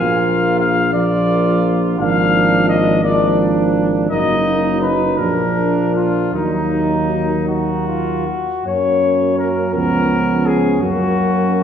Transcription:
0.00 2.00 A#1 medium
0.00 0.90 F3 soft
0.00 0.90 A#3 soft
0.00 0.90 F4 medium
0.00 0.59 F5 medium
0.60 0.93 F5 medium
0.93 1.96 F3 medium
0.93 1.97 A#3 medium
0.93 2.01 F4 medium
0.93 1.69 D5 medium
1.99 4.10 G#1 medium
1.99 3.02 F3 soft
1.99 3.02 A#3 soft
1.99 3.04 D4 medium
1.99 2.65 F5 medium
2.69 3.03 D#5 medium
3.03 4.07 F3 soft
3.03 4.07 A#3 medium
3.03 4.08 D4 medium
3.03 3.38 D5 medium
4.10 5.21 F#1 medium
4.10 5.15 F#3 soft
4.10 5.02 A#3 soft
4.10 5.15 D#4 medium
4.10 4.78 D#5 medium
4.81 5.20 B4 medium
5.19 6.16 A#1 soft
5.19 6.35 F3 soft
5.19 6.31 A#3 soft
5.19 6.31 D4 soft
5.19 5.94 A#4 soft
5.95 6.32 F4 soft
6.33 8.27 D#2 soft
6.33 8.31 F#3 soft
6.33 8.27 A#3 soft
6.33 7.31 D#4 soft
6.33 7.46 D#4 soft
7.48 7.84 D#4 soft
7.48 8.62 F#4 soft
7.87 8.28 F4 soft
8.27 8.66 F#4 soft
8.66 9.76 F#2 soft
8.66 9.76 F#3 soft
8.66 9.76 A#3 soft
8.66 11.63 C#4 soft
8.66 9.37 C#5 medium
9.38 9.73 A#4 medium
9.74 10.83 C#2 soft
9.74 10.80 F3 soft
9.74 10.81 B3 soft
9.74 10.47 A#4 medium
10.46 10.81 G#4 medium
10.81 11.63 F#2 medium
10.81 11.63 F#3 soft
10.81 11.63 A#3 soft
10.81 11.63 F#4 medium

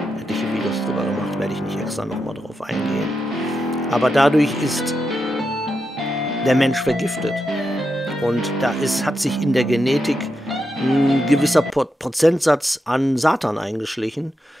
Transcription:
0.02 0.26 D2 medium
0.02 0.26 A2 medium
0.30 0.60 D2 medium
0.30 0.60 A2 loud
0.30 0.60 D3 medium
0.61 1.20 C3 medium
0.61 1.20 G3 medium
0.61 1.20 C4 medium
1.20 1.79 G2 medium
1.20 1.79 D3 medium
1.20 1.79 G3 loud
1.81 2.05 D2 medium
1.81 2.05 A2 medium
2.12 2.35 D2 medium
2.12 2.35 A2 medium
2.71 2.99 C3 medium
2.71 3.00 G3 medium
2.71 3.00 C4 loud
3.00 3.29 D2 medium
3.00 3.29 A2 loud
3.00 3.30 D3 medium
3.31 3.89 E2 medium
3.31 3.89 B2 medium
3.31 3.89 E3 medium
3.90 4.48 D2 medium
3.90 4.49 A2 loud
3.90 4.49 D3 loud
4.50 5.07 E2 medium
4.50 5.08 B2 medium
4.50 5.08 E3 loud
4.79 5.09 B4 medium
5.08 5.36 D2 medium
5.08 5.36 A2 medium
5.08 5.36 D3 medium
5.08 5.40 A4 medium
5.39 5.66 D2 medium
5.39 5.66 A2 medium
5.39 5.68 A5 medium
5.67 5.95 D2 medium
5.67 5.95 A2 medium
5.67 5.96 G5 medium
5.98 6.26 D2 medium
5.98 6.27 A2 medium
5.98 6.27 D3 medium
5.98 6.89 F5 medium
6.28 6.56 A#2 medium
6.28 6.56 F3 medium
6.28 6.56 A#3 medium
6.58 6.85 A#2 medium
6.58 6.85 F3 medium
6.87 7.14 A#2 medium
6.87 7.15 F3 medium
6.87 7.50 E5 medium
7.17 7.44 A#2 medium
7.17 7.45 F3 medium
7.48 7.76 G2 medium
7.48 7.76 D3 medium
7.48 7.76 G3 medium
7.48 7.79 D5 medium
7.78 8.05 G2 medium
7.78 8.05 D3 medium
7.78 8.08 C5 medium
8.07 8.34 G2 medium
8.07 8.35 D3 medium
8.07 8.63 A#4 medium
8.37 8.65 G2 medium
8.37 8.66 D3 medium
8.37 8.66 G3 medium
8.67 8.95 C3 medium
8.67 8.95 G3 medium
8.67 8.95 C4 medium
8.97 9.24 C3 medium
8.97 9.24 G3 medium
9.27 9.53 C3 medium
9.27 9.54 G3 medium
9.57 9.84 C3 medium
9.57 9.84 G3 medium
9.87 10.15 D2 medium
9.87 10.15 A2 medium
9.87 10.15 D3 medium
10.17 10.43 D2 medium
10.17 10.44 A2 medium
10.47 10.73 D2 medium
10.47 10.74 A2 medium
10.47 10.97 G5 medium
10.77 11.04 D2 medium
10.77 11.05 A2 medium
10.77 11.05 D3 medium
10.97 11.09 F5 medium
11.06 11.34 A#2 medium
11.06 11.35 F3 medium
11.06 11.35 A#3 medium
11.06 11.35 F5 medium
11.37 11.63 A#2 medium
11.37 11.63 F3 medium
11.37 11.70 E5 medium
11.66 11.70 A#2 medium
11.66 11.70 F3 medium

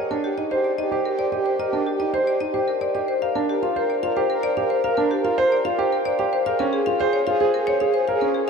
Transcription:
0.00 0.17 G4 soft
0.00 0.15 A#4 medium
0.00 0.15 D#5 medium
0.11 0.28 D4 medium
0.11 0.28 A#4 medium
0.24 0.42 G4 medium
0.24 0.45 G4 soft
0.38 0.55 D#4 medium
0.38 0.55 D#5 medium
0.51 0.73 G4 medium
0.51 0.69 C5 medium
0.64 0.82 D5 medium
0.78 0.96 D#4 medium
0.78 1.02 G4 medium
0.78 0.96 D#5 medium
0.92 1.09 G4 medium
0.92 1.10 C5 medium
1.05 1.23 A#4 medium
1.10 1.30 G4 medium
1.19 1.37 C5 medium
1.19 1.36 D5 medium
1.32 1.50 G4 medium
1.32 1.50 D#5 medium
1.38 1.58 G4 medium
1.46 1.64 C5 medium
1.59 1.77 A#4 medium
1.59 1.77 D#5 medium
1.67 1.87 G4 medium
1.73 1.91 D4 medium
1.73 1.91 A#4 medium
1.87 2.04 G4 medium
1.95 2.15 G4 medium
2.00 2.18 D#4 medium
2.00 2.18 D#5 medium
2.14 2.31 C5 medium
2.23 2.43 G4 medium
2.27 2.45 D5 medium
2.40 2.58 D#4 medium
2.40 2.58 D#5 medium
2.52 2.72 G4 medium
2.52 2.72 C5 medium
2.68 2.85 A#4 medium
2.81 3.00 G4 soft
2.81 2.99 C5 medium
2.81 2.99 D5 medium
2.95 3.12 G4 medium
2.95 3.12 D#5 medium
3.08 3.26 C5 medium
3.22 3.42 A#4 soft
3.22 3.39 A#4 medium
3.22 3.39 F5 medium
3.35 3.53 D4 medium
3.35 3.53 A#4 medium
3.49 3.67 G4 medium
3.49 3.70 A#4 medium
3.63 3.80 F4 medium
3.63 3.80 F5 medium
3.76 3.98 A#4 medium
3.76 3.93 C5 medium
3.76 3.94 C5 medium
3.90 4.07 D5 medium
4.03 4.21 F4 medium
4.03 4.26 A#4 medium
4.03 4.20 F5 medium
4.17 4.34 G4 medium
4.17 4.34 C5 medium
4.30 4.47 A#4 medium
4.34 4.54 A#4 medium
4.43 4.61 C5 medium
4.43 4.61 D5 medium
4.57 4.75 G4 medium
4.57 4.74 F5 medium
4.63 4.83 A#4 medium
4.70 4.88 C5 medium
4.84 5.02 A#4 medium
4.84 5.02 F5 medium
4.91 5.11 A#4 medium
4.97 5.15 D4 medium
4.97 5.15 A#4 medium
5.11 5.29 G4 medium
5.20 5.39 A#4 medium
5.25 5.42 F4 medium
5.25 5.42 F5 medium
5.38 5.56 C5 loud
5.38 5.56 C5 medium
5.48 5.68 A#4 medium
5.52 5.69 D5 medium
5.65 5.83 F4 medium
5.65 5.83 F5 medium
5.76 5.96 G4 loud
5.76 5.96 A#4 medium
5.76 5.96 C5 medium
5.92 6.10 A#4 medium
6.05 6.24 A#4 soft
6.05 6.23 C5 medium
6.05 6.23 D5 loud
6.19 6.37 G4 medium
6.19 6.37 F5 medium
6.33 6.50 C5 medium
6.46 6.66 G#4 soft
6.46 6.64 A#4 medium
6.46 6.64 F5 medium
6.59 6.77 C#4 medium
6.59 6.77 A#4 medium
6.73 6.91 G#4 medium
6.73 6.94 G#4 medium
6.86 7.04 F4 medium
6.86 7.04 F5 medium
7.00 7.22 G#4 medium
7.00 7.18 C5 medium
7.00 7.18 C5 loud
7.13 7.31 C#5 medium
7.27 7.45 F4 medium
7.27 7.50 G#4 medium
7.27 7.45 F5 loud
7.40 7.58 G#4 loud
7.40 7.58 C5 medium
7.54 7.72 A#4 medium
7.59 7.79 G#4 medium
7.67 7.85 C5 medium
7.67 7.85 C#5 loud
7.80 7.99 G#4 medium
7.80 7.98 F5 medium
7.86 8.07 G#4 medium
7.94 8.12 C5 medium
8.08 8.26 A#4 medium
8.08 8.26 F5 medium
8.15 8.35 G#4 medium
8.21 8.39 C#4 medium
8.21 8.39 A#4 medium
8.34 8.49 G#4 medium
8.44 8.49 G#4 medium

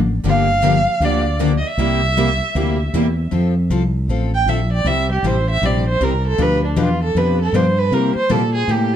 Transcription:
0.00 0.18 A1 medium
0.24 0.86 G1 medium
0.24 0.46 D3 medium
0.24 0.46 F3 medium
0.24 0.46 A#3 medium
0.24 0.46 D4 medium
0.24 0.46 G4 medium
0.28 1.06 F5 loud
0.63 0.74 D3 medium
0.63 0.74 F3 medium
0.63 0.74 A#3 loud
0.63 0.75 D4 loud
0.63 0.75 G4 loud
1.00 1.62 D2 medium
1.00 1.23 D3 medium
1.00 1.23 F3 medium
1.00 1.23 A#3 medium
1.00 1.23 D4 medium
1.00 1.23 G4 medium
1.04 1.41 D5 loud
1.40 1.51 D3 medium
1.40 1.51 F3 medium
1.40 1.51 A#3 medium
1.40 1.51 D4 medium
1.40 1.52 G4 medium
1.58 1.69 D#5 medium
1.67 2.95 E5 loud
1.77 2.39 C2 medium
1.77 2.00 C3 medium
1.77 2.00 G3 medium
1.77 2.00 A#3 medium
1.77 2.00 E4 medium
1.77 2.00 G4 medium
2.17 2.28 C3 medium
2.17 2.28 G3 loud
2.17 2.28 A#3 medium
2.17 2.29 E4 loud
2.17 2.28 G4 medium
2.55 2.88 D2 medium
2.55 2.76 C3 medium
2.55 2.77 G3 medium
2.55 2.77 A#3 medium
2.55 2.77 E4 medium
2.55 2.77 G4 medium
2.93 3.26 E2 medium
2.93 3.05 C3 medium
2.93 3.05 G3 loud
2.93 3.05 A#3 medium
2.93 3.05 E4 loud
2.93 3.06 G4 medium
3.31 3.69 F2 medium
3.31 3.53 F3 medium
3.31 3.53 C4 medium
3.31 3.53 F4 medium
3.31 3.53 A4 medium
3.70 4.07 C2 medium
3.70 3.82 F3 medium
3.70 3.82 C4 medium
3.70 3.82 F4 loud
3.70 3.82 A4 loud
4.08 4.45 A1 medium
4.08 4.30 F3 medium
4.08 4.31 C4 medium
4.08 4.31 F4 medium
4.08 4.31 A4 medium
4.35 4.50 G5 medium
4.46 4.84 A#1 medium
4.46 4.59 F3 medium
4.46 4.59 C4 medium
4.46 4.59 F4 medium
4.46 4.59 A4 medium
4.46 4.72 E5 medium
4.73 4.89 D5 medium
4.84 5.22 C2 medium
4.84 5.07 C3 medium
4.84 5.07 G3 medium
4.84 5.07 C4 medium
4.84 5.07 E4 medium
4.84 5.07 G4 medium
4.84 5.10 E5 loud
5.12 5.28 G4 medium
5.23 5.60 A1 medium
5.23 5.35 C3 medium
5.23 5.35 G3 loud
5.23 5.35 C4 medium
5.23 5.36 E4 loud
5.23 5.36 G4 loud
5.23 5.49 C5 medium
5.50 5.67 E5 loud
5.62 5.99 A#1 medium
5.62 5.84 C3 medium
5.62 5.84 G3 medium
5.62 5.84 C4 medium
5.62 5.84 E4 medium
5.62 5.84 G4 medium
5.62 5.88 D5 medium
5.88 6.04 C5 medium
6.00 6.38 C2 medium
6.00 6.12 C3 medium
6.00 6.12 G3 medium
6.00 6.12 C4 medium
6.00 6.12 E4 medium
6.00 6.12 G4 medium
6.00 6.25 A#4 medium
6.27 6.44 A4 medium
6.38 6.76 D2 medium
6.38 6.60 B2 medium
6.38 6.60 F3 medium
6.38 6.60 B3 medium
6.38 6.60 D4 medium
6.38 6.60 G4 medium
6.38 6.60 B4 medium
6.42 6.64 B4 medium
6.65 6.83 D4 soft
6.76 7.14 E2 medium
6.76 6.88 B2 loud
6.76 6.88 F3 medium
6.76 6.88 B3 medium
6.76 6.88 D4 loud
6.76 6.88 G4 loud
6.76 6.89 B4 loud
6.81 7.02 F4 medium
7.03 7.19 A4 medium
7.15 7.52 F2 medium
7.15 7.37 B2 medium
7.15 7.37 F3 medium
7.15 7.37 B3 medium
7.15 7.37 D4 medium
7.15 7.37 G4 medium
7.15 7.37 B4 medium
7.15 7.40 B4 medium
7.41 7.57 A4 medium
7.53 7.90 G2 medium
7.53 7.65 B2 medium
7.53 7.65 F3 medium
7.53 7.65 B3 medium
7.53 7.65 D4 medium
7.53 7.65 G4 medium
7.53 7.66 B4 medium
7.53 7.80 C5 medium
7.78 7.95 B4 medium
7.91 8.14 C3 medium
7.91 8.13 C3 medium
7.91 8.13 G3 medium
7.91 8.13 A#3 medium
7.91 8.13 E4 medium
7.91 8.14 G4 medium
7.91 8.15 A#4 medium
8.15 8.32 C5 loud
8.15 muted fretless electric bass stroke soft
8.29 8.67 A#2 medium
8.29 8.41 C3 medium
8.29 8.41 G3 medium
8.29 8.41 A#3 loud
8.29 8.41 E4 loud
8.29 8.41 G4 medium
8.29 8.54 A4 medium
8.54 8.72 G#4 medium
8.68 8.96 A2 medium
8.68 8.90 C3 medium
8.68 8.90 G3 medium
8.68 8.90 A#3 medium
8.68 8.90 E4 medium
8.68 8.90 G4 medium
8.68 8.95 G4 medium

